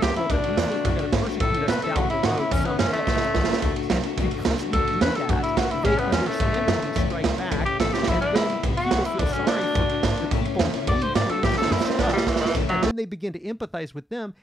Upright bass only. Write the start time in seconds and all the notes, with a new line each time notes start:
0.02 C#2
0.30 D2
0.56 E2
0.85 F#2
1.12 G#2
1.40 A2
1.54 muted upright bass stroke
1.68 B2
1.82 muted upright bass stroke
1.96 C#3
2.10 muted upright bass stroke
2.24 A2
2.51 E2
2.79 F#2
2.94 muted upright bass stroke
3.35 C#2
3.49 muted upright bass stroke
3.62 D2
3.90 B1
4.03 muted upright bass stroke
4.17 A1
4.32 muted upright bass stroke
4.46 C#2
4.73 D2
5.01 E2
5.29 F#2
5.42 muted upright bass stroke
5.57 G#2
5.70 muted upright bass stroke
5.85 A2
5.98 muted upright bass stroke
6.12 E2
6.40 G#2
6.53 muted upright bass stroke
6.67 F#2
6.81 muted upright bass stroke
6.96 E2
7.24 C#2
7.38 muted upright bass stroke
7.51 B1
7.66 muted upright bass stroke
7.80 A1
8.07 E1
8.21 muted upright bass stroke
8.36 F#1
8.50 muted upright bass stroke
8.63 G#1
8.91 B1
9.06 muted upright bass stroke
9.19 D2
9.34 muted upright bass stroke
9.48 E2
9.62 muted upright bass stroke
9.75 F#2
9.90 muted upright bass stroke
10.03 G#2
10.31 A2
10.45 muted upright bass stroke
10.59 E2
10.73 muted upright bass stroke
10.87 F#2
11.01 muted upright bass stroke
11.15 G#2
11.29 muted upright bass stroke
11.43 A2
11.57 muted upright bass stroke
11.71 F#2
11.85 muted upright bass stroke
11.99 E2
12.13 muted upright bass stroke
12.27 D2
12.55 A1
12.69 muted upright bass stroke
12.82 B1